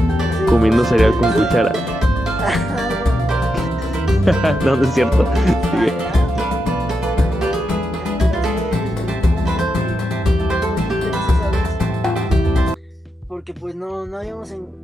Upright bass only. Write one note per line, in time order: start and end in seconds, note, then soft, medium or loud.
0.00 0.40 E2 medium
0.48 0.92 D2 medium
0.99 1.43 A1 medium
1.51 2.04 D3 medium
2.02 2.46 G#1 medium
2.54 2.98 G1 medium
3.05 3.49 B1 medium
3.57 4.09 C2 medium
4.09 4.53 G2 medium
4.60 5.04 F2 medium
5.12 5.55 C2 medium
5.63 6.16 F3 medium
6.14 6.58 C2 medium
6.66 7.10 B1 medium
7.17 7.61 D2 medium
7.68 8.20 E2 medium
8.20 8.64 A#1 medium
8.71 9.15 A1 medium
9.23 9.67 E2 medium
9.74 10.26 A2 medium
10.26 10.70 E2 medium
10.77 11.21 A1 medium
11.29 11.72 E2 medium
11.80 12.32 A2 medium
12.32 12.74 E2 medium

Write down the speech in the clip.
Comiendo cereal con cuchara. Vámonos. no, no es cierto. ojalá. pero sí estuvo muy, muy intenso esa vez. Porque pues no, no habíamos